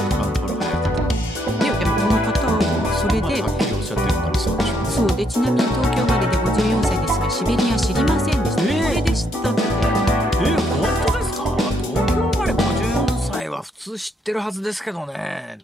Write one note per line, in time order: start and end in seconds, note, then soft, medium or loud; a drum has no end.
0.00 0.60 B3 medium
0.00 0.61 D4 medium
0.00 0.61 F#4 medium
0.00 1.12 A4 medium
0.00 0.46 B4 medium
0.11 0.30 D2 medium
0.11 0.22 B3 medium
0.11 kick medium
0.11 closed hi-hat medium
0.23 muted clean electric guitar stroke soft
0.23 closed hi-hat medium
0.35 kick medium
0.35 closed hi-hat medium
0.48 0.59 A3 medium
0.48 closed hi-hat soft
0.60 0.98 B3 medium
0.60 0.71 B3 medium
0.60 0.99 D4 medium
0.60 0.99 F#4 medium
0.60 0.99 B4 medium
0.60 snare medium
0.73 0.83 E2 medium
0.73 muted clean electric guitar stroke soft
0.85 0.95 G1 medium
0.85 mid tom medium
0.97 1.08 G#1 medium
0.97 1.08 D4 medium
0.97 floor tom medium
1.10 1.30 A1 loud
1.10 1.21 A3 medium
1.10 kick loud
1.10 crash medium
1.24 closed hi-hat soft
1.35 1.54 D4 medium
1.35 1.54 E4 medium
1.35 1.55 G4 medium
1.35 1.55 B4 medium
1.35 muted clean electric guitar stroke soft
1.35 closed hi-hat medium
1.47 1.58 A2 medium
1.47 1.57 B3 medium
1.47 closed hi-hat soft
1.59 1.70 A3 medium
1.59 1.79 D4 medium
1.59 1.79 E4 medium
1.59 1.79 G4 medium
1.59 1.79 B4 medium
1.59 snare loud
1.73 1.82 A1 medium
1.73 closed hi-hat soft
1.84 2.05 A2 medium
1.84 2.04 D4 medium
1.84 2.04 E4 medium
1.84 2.04 G4 medium
1.84 2.05 B4 medium
1.84 muted clean electric guitar stroke soft
1.84 kick medium
1.84 closed hi-hat medium
1.97 2.07 G3 medium
1.97 snare soft
1.97 closed hi-hat soft
2.09 2.30 A2 medium
2.09 2.20 B3 medium
2.09 2.16 C#4 medium
2.09 2.67 E4 medium
2.09 2.67 G4 medium
2.09 2.67 B4 medium
2.09 kick medium
2.09 closed hi-hat medium
2.16 2.70 D4 medium
2.22 muted clean electric guitar stroke soft
2.22 closed hi-hat soft
2.35 kick medium
2.35 closed hi-hat medium
2.47 2.57 E2 medium
2.47 2.58 A3 medium
2.47 closed hi-hat soft
2.59 2.79 E2 medium
2.59 muted clean electric guitar stroke soft
2.59 snare loud
2.72 2.82 B3 medium
2.72 snare soft
2.72 closed hi-hat soft
2.85 3.04 D#1 medium
2.85 2.95 D4 medium
2.85 3.10 D4 medium
2.85 3.10 E4 medium
2.85 3.10 G4 medium
2.85 3.10 B4 medium
2.85 open hi-hat medium
2.98 closed hi-hat soft
3.09 3.29 E1 medium
3.09 3.19 E4 medium
3.09 kick loud
3.09 closed hi-hat medium
3.21 3.78 D4 medium
3.21 3.79 F#4 medium
3.21 3.79 G4 medium
3.21 3.79 B4 medium
3.21 closed hi-hat soft
3.35 muted clean electric guitar stroke soft
3.35 closed hi-hat medium
3.47 3.57 E1 medium
3.47 3.57 D4 medium
3.47 closed hi-hat soft
3.59 3.70 B3 medium
3.59 snare loud
3.72 3.82 G1 medium
3.72 closed hi-hat soft
3.85 muted clean electric guitar stroke soft
3.85 closed hi-hat medium
3.96 4.06 B1 medium
3.96 4.07 G3 medium
3.96 4.59 D4 medium
3.96 4.59 F#4 medium
3.96 4.58 G4 medium
3.96 4.59 B4 medium
3.96 closed hi-hat medium
4.09 4.29 E2 medium
4.09 4.19 B3 medium
4.09 kick medium
4.09 closed hi-hat medium
4.23 muted clean electric guitar stroke soft
4.34 kick loud
4.34 closed hi-hat medium
4.46 4.56 E1 medium
4.46 4.57 A3 medium
4.46 closed hi-hat soft
4.58 4.70 F#1 medium
4.58 4.69 A#3 medium
4.58 4.98 C#4 medium
4.58 4.99 E4 medium
4.58 4.99 G4 medium
4.58 4.99 A#4 medium
4.58 snare loud
4.70 4.80 E1 medium
4.70 muted clean electric guitar stroke soft
4.70 snare soft
4.83 4.93 A1 medium
4.83 open hi-hat medium
4.95 5.05 A#1 medium
4.95 5.07 C#4 medium
4.95 closed hi-hat medium
5.09 5.29 B1 medium
5.09 5.20 B3 medium
5.09 kick loud
5.09 closed hi-hat medium
5.34 5.53 C#4 medium
5.34 5.53 D#4 medium
5.34 5.53 F#4 medium
5.34 5.54 A4 medium
5.34 muted clean electric guitar stroke soft
5.34 closed hi-hat medium
5.45 5.55 B2 medium
5.45 5.57 B3 medium
5.45 closed hi-hat soft
5.58 5.69 A3 medium
5.58 5.77 C#4 medium
5.58 5.77 D#4 medium
5.58 5.78 F#4 medium
5.58 5.78 A4 medium
5.58 snare loud
5.70 5.80 B1 medium
5.70 closed hi-hat soft
5.83 6.03 B2 medium
5.83 6.02 C#4 medium
5.83 6.03 D#4 medium
5.83 6.03 F#4 medium
5.83 6.03 A4 medium
5.83 muted clean electric guitar stroke soft
5.83 kick medium
5.83 closed hi-hat medium
5.96 6.07 A3 medium
5.96 snare soft
5.96 closed hi-hat soft
6.08 6.28 B2 medium
6.08 6.20 B3 medium
6.08 6.65 C#4 medium
6.08 6.66 D#4 medium
6.08 6.66 F#4 medium
6.08 6.66 A4 medium
6.08 kick medium
6.08 closed hi-hat medium
6.22 muted clean electric guitar stroke soft
6.22 closed hi-hat soft
6.33 kick loud
6.33 closed hi-hat medium
6.45 6.55 B1 medium
6.45 6.57 A3 medium
6.45 closed hi-hat medium
6.58 6.78 B1 medium
6.58 muted clean electric guitar stroke soft
6.58 snare loud
6.70 6.82 B3 medium
6.70 snare soft
6.70 closed hi-hat soft
6.82 7.03 G1 loud
6.82 7.13 B3 medium
6.82 7.13 C#4 medium
6.82 6.94 D4 medium
6.82 7.13 F#4 medium
6.82 7.13 A4 medium
6.82 kick medium
6.82 open hi-hat medium
6.96 closed hi-hat medium
7.08 7.28 G1 medium
7.08 7.19 E4 medium
7.08 closed hi-hat medium
7.20 7.77 B3 medium
7.20 7.78 C#4 medium
7.20 7.78 F#4 medium
7.20 7.78 A4 medium
7.20 closed hi-hat soft
7.32 muted clean electric guitar stroke soft
7.32 closed hi-hat medium
7.46 7.55 G1 medium
7.46 7.57 D4 medium
7.46 closed hi-hat soft
7.59 7.69 B3 medium
7.59 snare medium
7.70 7.80 B1 medium
7.70 closed hi-hat soft
7.83 muted clean electric guitar stroke soft
7.83 kick medium
7.83 open hi-hat medium
7.95 8.05 D2 medium
7.95 8.07 A3 medium
7.95 8.71 B3 medium
7.95 8.71 C#4 medium
7.95 8.72 F#4 medium
7.95 8.72 B4 medium
7.95 closed hi-hat medium
8.08 8.27 G2 medium
8.08 8.19 D4 medium
8.08 kick medium
8.08 closed hi-hat medium
8.22 muted clean electric guitar stroke soft
8.32 kick loud
8.32 closed hi-hat medium
8.45 8.55 A2 medium
8.45 8.56 A3 medium
8.45 closed hi-hat medium
8.58 8.69 B3 medium
8.58 snare loud
8.69 8.80 G2 medium
8.69 muted clean electric guitar stroke soft
8.69 snare soft
8.69 closed hi-hat soft
8.82 8.92 G1 medium
8.82 open hi-hat medium
8.95 9.05 G#1 medium
8.95 9.06 D4 medium
8.95 closed hi-hat medium
9.07 9.27 A1 loud
9.07 9.18 A3 medium
9.07 kick loud
9.07 closed hi-hat medium
9.21 closed hi-hat soft
9.32 9.52 B3 medium
9.32 9.52 D4 medium
9.32 9.52 E4 medium
9.32 9.53 G4 medium
9.32 muted clean electric guitar stroke soft
9.32 closed hi-hat medium
9.44 9.54 A2 medium
9.44 9.56 B3 medium
9.44 closed hi-hat soft
9.58 9.68 A3 medium
9.58 9.77 B3 medium
9.58 9.77 D4 medium
9.58 9.77 E4 medium
9.58 9.78 G4 medium
9.58 snare loud
9.70 9.80 A1 medium
9.70 closed hi-hat soft
9.82 10.02 A2 medium
9.82 10.02 B3 medium
9.82 10.02 D4 medium
9.82 10.02 E4 medium
9.82 10.02 G4 medium
9.82 muted clean electric guitar stroke soft
9.82 kick medium
9.82 closed hi-hat medium
9.95 10.06 G3 medium
9.95 snare soft
9.95 closed hi-hat soft
10.07 10.27 A2 medium
10.07 10.64 B3 medium
10.07 10.18 B3 medium
10.07 10.65 D4 medium
10.07 10.65 E4 medium
10.07 10.65 F#4 medium
10.07 kick medium
10.07 closed hi-hat medium
10.20 muted clean electric guitar stroke soft
10.20 closed hi-hat soft
10.32 kick loud
10.32 closed hi-hat medium
10.45 10.55 E2 medium
10.45 10.56 A3 medium
10.45 closed hi-hat medium
10.58 10.77 E2 medium
10.58 muted clean electric guitar stroke soft
10.58 snare loud
10.70 10.81 B3 medium
10.70 snare soft
10.70 closed hi-hat soft
10.82 11.02 D#1 medium
10.82 11.08 B3 medium
10.82 10.93 D4 medium
10.82 11.08 D4 medium
10.82 11.08 E4 medium
10.82 11.08 G4 loud
10.82 open hi-hat medium
10.96 closed hi-hat medium
11.07 11.27 E1 loud
11.07 11.17 E4 medium
11.07 kick loud
11.07 closed hi-hat medium
11.20 11.77 B3 medium
11.20 11.77 D4 medium
11.20 11.77 F#4 medium
11.20 11.78 G4 medium
11.20 closed hi-hat soft
11.32 muted clean electric guitar stroke soft
11.32 closed hi-hat medium
11.45 11.55 E1 medium
11.45 11.55 D4 medium
11.45 closed hi-hat soft
11.57 11.68 B3 medium
11.57 snare loud
11.70 11.80 G1 medium
11.70 closed hi-hat soft
11.83 muted clean electric guitar stroke soft
11.83 closed hi-hat medium
11.95 12.05 B1 medium
11.95 12.06 G3 medium
11.95 12.58 B3 medium
11.95 12.58 D4 medium
11.95 12.58 F#4 medium
11.95 12.58 A4 loud
11.95 closed hi-hat soft
12.08 12.28 E2 loud
12.08 12.18 B3 loud
12.08 kick medium
12.08 closed hi-hat medium
12.21 muted clean electric guitar stroke soft
12.33 kick loud
12.33 closed hi-hat medium
12.45 12.55 E1 medium
12.45 12.56 A3 medium
12.45 closed hi-hat medium
12.57 12.69 F#1 loud
12.57 12.98 A#3 medium
12.57 12.68 A#3 medium
12.57 12.98 C#4 medium
12.57 12.98 E4 medium
12.57 12.98 G4 medium
12.57 snare loud
12.69 12.79 E1 medium
12.69 muted clean electric guitar stroke soft
12.69 snare soft
12.69 closed hi-hat soft
12.82 12.92 A1 medium
12.82 open hi-hat medium
12.94 13.04 A#1 medium
12.94 13.06 C#4 medium
12.94 closed hi-hat medium
13.08 13.27 B1 medium
13.08 13.18 B3 medium
13.08 kick loud
13.08 closed hi-hat loud
13.22 closed hi-hat soft
13.32 13.40 A3 medium
13.32 13.40 C#4 medium
13.32 13.40 D#4 medium
13.32 13.40 F#4 medium
13.32 muted clean electric guitar stroke soft
13.32 closed hi-hat medium